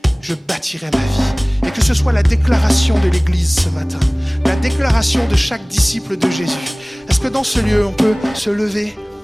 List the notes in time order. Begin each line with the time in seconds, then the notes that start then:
0.04 kick, closed hi-hat
0.29 closed hi-hat
0.49 closed hi-hat
0.93 G1, snare, closed hi-hat
1.19 snare
1.37 G1, closed hi-hat
1.63 snare
1.81 D2, kick, closed hi-hat
2.25 kick, closed hi-hat
2.52 snare
2.70 snare, closed hi-hat
2.95 snare
3.13 closed hi-hat
3.57 F2, closed hi-hat
4.01 D2, kick, closed hi-hat
4.45 snare, closed hi-hat
4.70 closed hi-hat
4.90 kick, closed hi-hat
5.15 snare
5.34 kick, closed hi-hat
5.77 kick, closed hi-hat
6.22 snare, closed hi-hat
6.48 snare
6.66 closed hi-hat
7.11 kick, closed hi-hat
7.35 closed hi-hat
7.55 G1, closed hi-hat
7.98 snare, closed hi-hat
8.24 snare